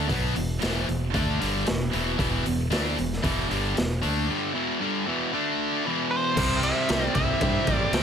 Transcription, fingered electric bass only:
0.09 B1
0.37 E1
0.63 E1
0.89 E1
1.14 D2
1.42 G1
1.69 E1
1.94 E1
2.19 E1
2.47 E1
2.71 D2
2.99 E1
3.24 E1
3.51 G1
3.79 E1
4.04 D2
6.37 C2
6.90 C2
7.16 C2
7.41 G2
7.68 A1
7.92 C#2

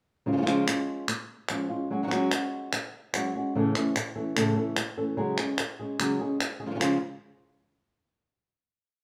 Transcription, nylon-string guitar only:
0.26 C#3 F3 G#3 C#4 F4
0.32 F3 G#3 C#4 F4
0.37 F3 G#3 C#4 F4
0.41 F3 G#3 C#4 F4
0.46 C#3 F3 G#3 C#4 F4
0.68 G#3 C#4
1.08 muted nylon-string guitar stroke
1.50 F3 G#3 C#4 F4
1.69 G#3 C#4 F4
1.91 F#3 G#3 C#4 F#4
2.03 F#3 G#3 C#4 F#4
2.07 F#3 G#3 C#4 F#4
2.12 F#3 G#3 C#4 F#4
2.32 G#3 C#4 F#4
2.73 muted nylon-string guitar stroke
3.13 F#3 G#3 C#4 F#4
3.35 G#3 C#4 F#4
3.55 A2 C#3 E3 A3 C#4 A4
3.76 E3 A3 C#4 A4
3.96 muted nylon-string guitar stroke
4.16 E3 A3 C#4 A4
4.36 A2 C#3 E3 A3 C#4 A4
4.57 E3 A3 C#4 A4
4.77 muted nylon-string guitar stroke
4.97 E3 A3 C#4 A4
5.17 C#3 F#3 G#3 C#4 G#4
5.39 G#3 C#4 G#4
5.60 muted nylon-string guitar stroke
5.80 G#3 C#4 G#4
5.99 C#3 F#3 G#3 C#4 G#4
6.21 G#3 C#4 G#4
6.40 muted nylon-string guitar stroke
6.60 G#3 C#4 G#4
6.66 F3 G#3 C#4 F4
6.70 F3 G#3 C#4 F4
6.75 F3 G#3 C#4 F4
6.80 C#3 F3 G#3 C#4 F4

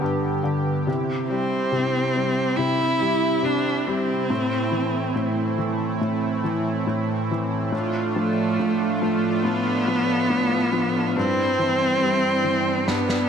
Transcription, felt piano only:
Already playing: G2 D3
0.02 G2
0.43 D3
0.87 C3
1.30 G3
1.72 C3
2.15 G3
2.58 C3
3.00 G3
3.43 C3
3.87 G3
4.30 A2
4.71 E3
5.15 A2
5.58 E3
6.01 A2
6.44 E3
6.87 A2
7.31 E3
7.72 A2
8.16 F3
8.59 A2
9.02 F3
9.45 A2
9.88 F3
10.30 A2
10.72 F3
11.16 G2
11.59 E3
12.02 G3
12.44 E3
12.87 G2

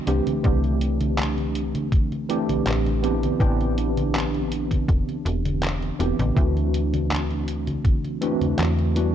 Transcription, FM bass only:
0.07 C2
0.44 C2
2.49 A1
2.66 A1
3.40 A1
4.88 E1
5.25 E1
6.00 E1
6.19 A1
6.37 D2
8.41 E2
8.59 E2

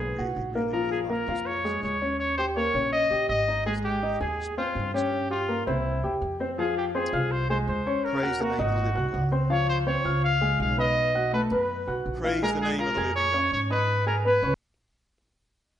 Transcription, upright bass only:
Already playing: B1
0.19 B1
0.36 A#1
1.28 F2
1.83 D#2
2.74 A#1
3.11 A#1
3.29 G#1
4.20 D#2
4.75 G2
5.67 C2
6.03 E2
6.22 F2
7.13 C2
7.68 D#2
8.59 G#1
8.96 C2
9.14 C#2
10.05 C#2
10.60 B1
11.51 F#2
11.87 B1
12.06 A#1
12.97 F2
13.51 G#2
14.42 C#2

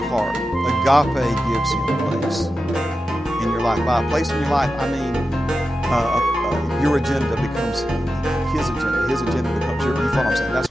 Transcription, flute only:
0.01 A#5
0.19 A#5
0.53 C6
1.05 A#5
1.22 C6
2.75 F5
2.92 G#5
3.09 C6
3.27 C#6
3.62 C6
3.78 A#5
3.97 G#5
5.51 F5
5.68 G#5
5.85 C6
6.02 C#6
6.36 C6
6.54 A#5
6.72 G#5
8.25 G#5
8.43 C6
8.60 D#6
8.77 F6
9.14 D#6
9.64 A#5
9.80 C#6
9.98 F6
10.16 G6
10.51 F6

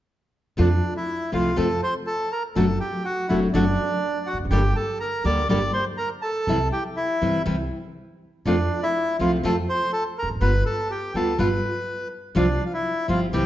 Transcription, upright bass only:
0.59 F2
1.33 C2
1.58 F2
2.56 F#1
3.30 F#1
3.54 F#1
4.33 E1
4.39 F1
4.45 F#1
4.51 G1
5.24 D2
5.49 G1
6.47 C2
7.22 G1
7.46 C2
8.46 F2
9.19 C2
9.44 F2
10.23 E1
10.30 F1
10.35 F#1
10.41 G1
11.14 D2
11.39 G1
12.35 C2
13.09 G1
13.33 C2

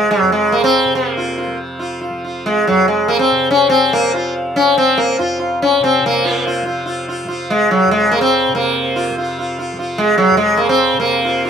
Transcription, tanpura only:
Already playing: F2 C3 F3
0.22 F2
0.85 C3
1.47 F3
2.10 F3
2.70 F2
3.32 C3
3.95 F3
4.56 F3
5.19 F2
5.80 C3
6.01 C3
6.62 F3
7.24 F3
7.86 F2
8.49 C3
9.10 F3
9.73 F3
10.31 F2
10.93 C3

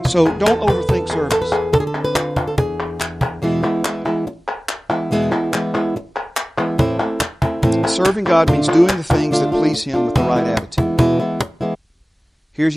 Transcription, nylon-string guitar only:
Already playing: F4
0.05 E2
0.26 G#4
0.47 A4
0.70 B4
0.89 E2 A4
1.11 G#4
1.32 A4
1.42 B4
1.52 G#4
1.73 D3 A4
1.80 G#4
1.87 A4
1.95 C4
2.04 B4
2.16 F4
2.37 F4
2.47 A4
2.58 E2 G#4
3.42 E2 B2 E3 G#3 B3 E4
3.63 E3 G#3 B3 E4
3.84 E3 G#3 B3 E4
4.05 E3 G#3 B3 E4
4.27 muted nylon-string guitar stroke
4.90 E3 G#3 B3 E4
5.11 E2 B2 E3 G#3 B3 E4
5.31 E3 G#3 B3 E4
5.53 E3 G#3 B3 E4
5.74 E3 G#3 B3 E4
5.96 muted nylon-string guitar stroke
6.58 E3 G#3 B3 E4
6.78 A2 E3 A3 C4 E4
6.99 A3 C4 E4
7.21 muted nylon-string guitar stroke
7.42 A3 C4 E4
7.62 A2 E3 A3 C4 E4
7.83 A3 C4 E4
8.05 muted nylon-string guitar stroke
8.25 A3 C4 E4
8.47 D3 A3 D4 F4
8.68 A3 D4 F4
8.90 muted nylon-string guitar stroke
9.10 A3 D4 F4
9.31 D3 A3 D4 F4
9.52 A3 D4 F4
9.73 muted nylon-string guitar stroke
9.94 A3 D4 F4
10.15 E2 B2 E3 G#3 B3 E4
10.36 E3 G#3 B3 E4
10.57 muted nylon-string guitar stroke
10.78 E3 G#3 B3 E4
10.98 E2 B2 E3 G#3 B3 E4
11.20 E3 G#3 B3 E4
11.40 muted nylon-string guitar stroke
11.61 E3 G#3 B3 E4

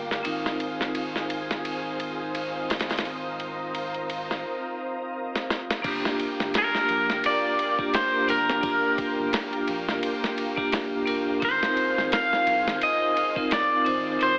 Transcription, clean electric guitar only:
6.58 A#4
7.26 D5
7.95 C5
8.30 A#4
11.45 C5
12.13 F5
12.83 D#5
13.53 D5
14.23 C5

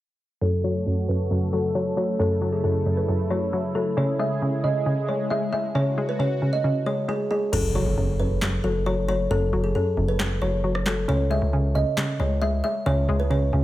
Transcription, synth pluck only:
0.41 F#2
0.64 F#3
0.87 F#2
1.09 F#2
1.31 F#2
1.53 F#3
1.75 F#3
1.97 F#3
2.19 F#2
2.42 F#3
2.64 F#2
2.86 F#2
3.08 F#2
3.31 F#3
3.53 F#3
3.75 F#3
3.97 C#3
4.19 G#3
4.42 C#3
4.64 C#3
4.86 C#3
5.09 G#3
5.31 G#3
5.53 G#3
5.75 C#3
5.98 G#3
6.19 C#3
6.42 C#3
6.64 C#3
6.86 G#3
7.08 G#3
7.31 G#3
7.53 F#2
7.75 F#3
7.98 F#2
8.20 F#2
8.42 F#2
8.64 F#3
8.86 F#3
9.08 F#3
9.31 F#2
9.53 F#3
9.75 F#2
9.97 F#2
10.20 F#2
10.42 F#3
10.64 F#3
10.86 F#3
11.08 C#3
11.30 G#3
11.53 C#3
11.75 C#3
11.97 C#3
12.20 G#3
12.42 G#3
12.64 G#3
12.86 C#3
13.09 G#3
13.30 C#3
13.53 C#3

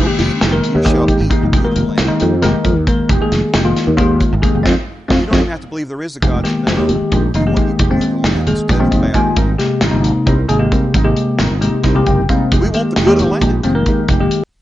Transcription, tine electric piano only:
0.06 D#3 G#3 A#3 G4
0.51 D#3 G#3 A#3 A#4
0.85 D#3 G#3 A#3 G4
1.30 D#3 G#3 A#3 D#4
1.64 D#3 G#3 A#3 A#4
2.08 D#3 G#3 A#3 D#4
2.42 D#3 G#3 A#3 A#4
2.88 D#3 G#3 A#3 A#4
3.21 D#3 G#3 A#3 G#4
3.64 D#3 G#3 A#3 F4
3.97 D#3 G#3 A#3 F4
4.42 D#3 G#3 A#3 G#4
4.63 F3 G#3 C4
5.08 F3 G#3 C4
5.31 F3 G#3 C4
6.44 D#3 G#3 A#3 G4
6.77 D#3 G#3 A#3 G4
7.35 D#3 G#3 A#3 D#4
7.46 D#3 G#3 A#3 G4
7.90 D#3 G#3 A#3 C4
8.47 D#3 G#3 A#3 G#4
8.79 D#3 G#3 A#3 C4
8.91 D#5
9.15 D#3 G#3 A#3 F4 G#5
9.58 C3 G#3 A#3 G4
9.91 C3 G#3 A#3 D#4
10.48 C3 G#3 A#3 G#4
10.59 C3 G#3 A#3 G4
11.04 C3 G#3 A#3 G4
11.61 C3 G#3 A#3 G4
11.94 C3 G#3 A#3 G4
12.07 G5
12.30 C3 G#3 A#3 C4 F5
12.74 D#3 G#3 A#3 G4
13.06 D#3 G#3 A#3 G4
13.64 D#3 G#3 A#3 C4
13.75 D#3 G#3 A#3 A#4
14.20 D#3 G#3 A#3 G4

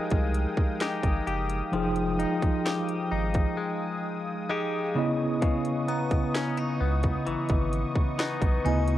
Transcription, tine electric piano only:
Already playing: F3 D#4 G4 A#4
1.72 F3 D#4 G#4 G5
4.95 C#3 B3 E4 D#5
8.65 C#3 B3 E4 D#5

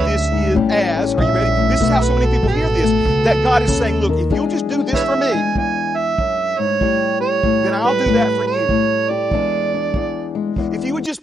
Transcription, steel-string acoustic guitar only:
Already playing: F#2 G#3 D4 G#4
0.32 G#2
0.55 A2 G3 C#4 G4
0.96 C#4
1.18 G2
1.57 A2
1.81 B2 A3 B3 F#4
2.20 B3
2.43 B2
2.83 A3
3.06 B2
3.68 C#3
4.09 D#3
4.30 E2 G#3 D4 G#4
4.72 D4
4.93 E2
5.34 G#3
5.57 E2
6.19 F#2
6.59 G#2
6.81 A2 G3 G4
7.21 G4
7.44 A2
7.85 G3
8.07 A2
8.70 A2
9.10 G4
9.32 E2 G#3 D4 G#4
9.74 D4
9.96 E2
10.35 G#3
10.58 E2

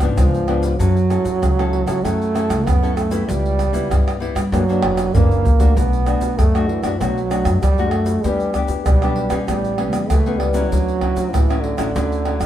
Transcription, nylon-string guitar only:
Already playing: C#3
0.01 F3 B3 D4
0.18 G#2
0.47 F3 B3 D4
0.80 F#3 C#4 E4 A4
1.10 C#4 E4 A4
1.43 C#3
1.59 C#4 E4 A4
1.87 C#4 E4 A4
2.04 F#3 C#4 E4 A4
2.35 C#4 E4 A4
2.67 C#3
2.82 C#4 E4 A4
3.11 G3 B3 E4
3.28 C#3
3.73 G3 B3 E4
3.90 C#3
4.20 G3 B3 E4
4.52 F#2 E3 A#3 D4
4.69 E3 A#3 D4
5.15 C#3 E3 A#3 D4
5.60 A3 D4 F#4
5.76 B2
6.07 A3 D4 F#4
6.39 F#2
6.55 A3 D4 F#4
6.83 A3 D4 F#4
7.01 B2 A3 D4 F#4
7.30 A3 D4 F#4
7.79 A3 D4 F#4
8.25 E3 B3 D4 G4
8.55 B3 D4 G4
8.87 B2
9.03 B3 D4 G4
9.30 G3 B3 C#4
9.48 A2
9.78 G3 B3 C#4
10.10 E3
10.26 G3 B3 C#4
10.54 F#3 C#4 E4
10.72 D3
11.02 F#3 C#4 E4
11.34 A2
11.50 F#3 C#4 E4
11.77 F#3 C#4 E4
11.95 D3 F#3 C#4 E4
12.25 F#3 C#4 E4

